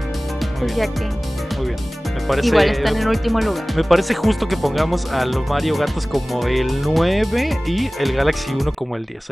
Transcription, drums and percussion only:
0.01 closed hi-hat, shaker
0.14 open hi-hat
0.29 closed hi-hat, shaker
0.41 kick, snare, closed hi-hat, shaker
0.56 closed hi-hat, shaker
0.69 open hi-hat
0.83 closed hi-hat, shaker
0.96 kick, closed hi-hat, shaker
1.11 closed hi-hat, shaker
1.23 open hi-hat
1.38 closed hi-hat, shaker
1.51 kick, snare, closed hi-hat, shaker
1.65 closed hi-hat, shaker
1.78 open hi-hat
1.92 closed hi-hat, shaker
2.05 kick, closed hi-hat, shaker
2.19 open hi-hat, shaker
2.32 open hi-hat
2.47 closed hi-hat, shaker
2.59 kick, snare, closed hi-hat, shaker
2.74 closed hi-hat, shaker
2.87 open hi-hat
3.01 closed hi-hat, shaker
3.14 kick, closed hi-hat, shaker
3.28 snare, closed hi-hat, shaker
3.41 open hi-hat
3.56 closed hi-hat, shaker
3.69 kick, snare, closed hi-hat, shaker
3.83 closed hi-hat, shaker
3.96 open hi-hat
4.10 closed hi-hat, shaker
4.23 kick, closed hi-hat, shaker
4.38 closed hi-hat, shaker
4.51 open hi-hat
4.65 closed hi-hat, shaker
4.78 kick, snare, closed hi-hat, shaker
4.92 closed hi-hat, shaker
5.05 open hi-hat
5.20 closed hi-hat, shaker
5.33 kick, closed hi-hat, shaker
5.47 closed hi-hat, shaker
5.60 open hi-hat
5.74 closed hi-hat, shaker
5.87 kick, snare, closed hi-hat, shaker
6.02 closed hi-hat, shaker
6.14 open hi-hat
6.29 closed hi-hat, shaker
6.42 kick, closed hi-hat, shaker
6.56 closed hi-hat, shaker
6.69 open hi-hat
6.83 closed hi-hat, shaker
6.96 kick, snare, closed hi-hat, shaker
7.11 closed hi-hat, shaker
7.24 open hi-hat
7.38 closed hi-hat, shaker
7.51 kick, closed hi-hat, shaker
7.65 snare, closed hi-hat, shaker
7.78 open hi-hat
7.92 closed hi-hat, shaker
8.05 kick, snare, closed hi-hat, shaker
8.20 closed hi-hat, shaker
8.33 open hi-hat
8.47 closed hi-hat, shaker
8.60 kick, closed hi-hat, shaker

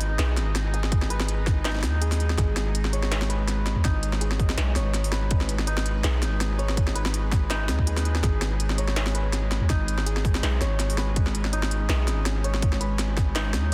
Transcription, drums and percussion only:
0.01 closed hi-hat
0.19 snare, closed hi-hat
0.37 snare, closed hi-hat
0.56 snare, closed hi-hat
0.74 closed hi-hat
0.84 snare
0.92 kick, closed hi-hat
1.02 snare
1.10 closed hi-hat
1.20 snare
1.28 closed hi-hat
1.47 kick, snare, open hi-hat
1.65 snare, closed hi-hat
1.70 snare
1.75 snare
1.79 snare
1.83 snare, open hi-hat
2.02 closed hi-hat
2.12 snare, open hi-hat
2.20 closed hi-hat
2.30 snare
2.38 kick, snare, closed hi-hat
2.57 snare, closed hi-hat
2.75 closed hi-hat
2.85 snare
2.93 closed hi-hat
3.03 snare
3.12 snare, closed hi-hat
3.22 snare
3.30 closed hi-hat
3.48 snare, closed hi-hat
3.66 snare, closed hi-hat
3.85 kick, snare, closed hi-hat
4.03 closed hi-hat
4.13 snare
4.21 closed hi-hat
4.31 snare
4.40 kick, open hi-hat
4.50 snare
4.58 snare, closed hi-hat
4.76 snare, open hi-hat
4.94 snare, closed hi-hat
5.04 open hi-hat
5.12 snare, closed hi-hat
5.31 kick, closed hi-hat
5.41 snare
5.49 closed hi-hat
5.59 snare
5.67 closed hi-hat
5.77 snare
5.86 closed hi-hat
6.04 snare, closed hi-hat
6.22 snare, closed hi-hat
6.41 snare, closed hi-hat
6.59 closed hi-hat
6.69 snare
6.77 kick, closed hi-hat
6.87 snare
6.96 closed hi-hat
7.06 snare
7.14 closed hi-hat
7.32 kick, snare, open hi-hat
7.50 snare, closed hi-hat
7.69 snare, open hi-hat
7.79 kick
7.87 closed hi-hat
7.97 snare, open hi-hat
8.05 closed hi-hat
8.15 snare
8.23 kick, snare, closed hi-hat
8.42 snare, closed hi-hat
8.60 closed hi-hat
8.70 snare
8.78 closed hi-hat
8.88 snare
8.96 snare, closed hi-hat
9.06 snare
9.15 closed hi-hat
9.33 snare, closed hi-hat
9.51 snare, closed hi-hat
9.70 kick, snare, closed hi-hat
9.88 closed hi-hat
9.98 snare
10.06 closed hi-hat
10.17 snare
10.25 kick, open hi-hat
10.35 snare
10.43 snare, closed hi-hat
10.61 snare, open hi-hat
10.80 snare, closed hi-hat
10.90 open hi-hat
10.98 snare, closed hi-hat
11.16 kick, closed hi-hat
11.27 snare
11.35 closed hi-hat
11.45 snare
11.53 closed hi-hat
11.63 snare
11.71 closed hi-hat
11.89 snare
12.08 snare, closed hi-hat
12.26 snare, closed hi-hat
12.44 closed hi-hat
12.54 snare
12.62 kick, closed hi-hat
12.73 snare
12.81 closed hi-hat
12.99 snare, closed hi-hat
13.17 kick, snare, open hi-hat
13.36 snare, closed hi-hat
13.54 snare, open hi-hat

